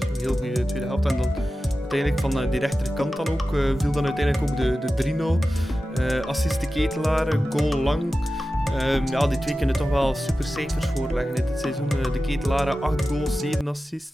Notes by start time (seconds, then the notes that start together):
Already playing: G3 B4
0.02 kick, cross-stick, closed hi-hat
0.13 D4, closed hi-hat
0.20 closed hi-hat
0.24 closed hi-hat
0.29 G1, closed hi-hat, high tom
0.33 closed hi-hat
0.38 closed hi-hat
0.42 D3 A4
0.56 G3 D5, kick, closed hi-hat
0.69 G4, closed hi-hat
0.83 G4
0.96 D2 G3
1.03 F#5
1.10 G3 E5, kick, cross-stick, closed hi-hat
1.23 G3, closed hi-hat
1.37 G1 G4 D5, high tom
1.64 G1 C#5, kick, closed hi-hat
1.71 closed hi-hat
1.91 B4, percussion blips
2.05 B1 D3
2.18 G3 C#5, kick, cross-stick, closed hi-hat
2.32 G4, closed hi-hat
2.45 G1 G4
2.59 G3
2.72 G3 D5, kick, closed hi-hat
2.86 G3, closed hi-hat
2.99 G4, high tom
3.13 percussion blips
3.26 kick, cross-stick, closed hi-hat
3.40 G1, percussion blips
3.67 D3
3.80 A1 A3 F#5, kick, closed hi-hat
3.90 E4
3.94 A4, closed hi-hat
4.07 A4, percussion blips
4.21 C#2 A3
4.34 A3, kick, cross-stick, closed hi-hat
4.48 A3, closed hi-hat
4.61 A1 A4 E5, high tom
4.88 C#5, kick, closed hi-hat
5.02 closed hi-hat
5.29 E2 E3
5.42 A3 B4 C#5 G5, kick, cross-stick, closed hi-hat
5.56 A4, closed hi-hat
5.69 A1 A4, high tom
5.83 A3
5.96 A1 A3 C#5, kick, closed hi-hat
6.04 D5
6.10 A3 C#5, closed hi-hat
6.24 A4, percussion blips
6.37 C#2
6.51 kick, cross-stick, closed hi-hat
6.64 closed hi-hat
6.78 A1 A4
6.91 E3, closed hi-hat
7.05 A3 B4, kick, closed hi-hat
7.18 A4, closed hi-hat
7.32 A2 A3, high tom, percussion blips
7.45 A3
7.52 closed hi-hat
7.59 A4, kick, cross-stick, closed hi-hat
7.72 A3, closed hi-hat, percussion blips
7.86 A1 C#4
8.13 E1 E3 A5, kick, closed hi-hat
8.26 closed hi-hat
8.40 percussion blips
8.53 G1 B2
8.67 E3, kick, cross-stick, closed hi-hat
8.80 D3, closed hi-hat
8.85 D4 G4
8.94 E1 E4 G5, high tom
9.07 E3, shaker
9.21 E3 E5, kick, closed hi-hat
9.34 E3, closed hi-hat
9.48 E4, shaker
9.61 B1
9.75 D5, kick, cross-stick, closed hi-hat
10.02 E1, high tom
10.07 F#5
10.15 B2
10.29 E1 E3 E5, kick, closed hi-hat
10.42 D3, closed hi-hat
10.56 E4, percussion blips
10.69 G1 E3, shaker
10.83 E3, kick, cross-stick, closed hi-hat
10.97 E3, closed hi-hat
11.10 E1 E4 B4
11.37 C#5, kick, closed hi-hat
11.64 high tom, percussion blips
11.78 B2
11.91 E3 B4, kick, cross-stick, closed hi-hat
12.05 E1 D3, closed hi-hat, percussion blips
12.18 E4
12.32 E3
12.38 B4
12.45 F#1 F#3 A4, kick, closed hi-hat
12.59 F#3, closed hi-hat
12.72 F#4, percussion blips
12.86 A1
12.99 kick, cross-stick, closed hi-hat
13.03 closed hi-hat
13.06 closed hi-hat
13.09 closed hi-hat
13.26 F#1, closed hi-hat, high tom
13.40 C#3, shaker
13.46 A4
13.53 F#3 C#5, kick, closed hi-hat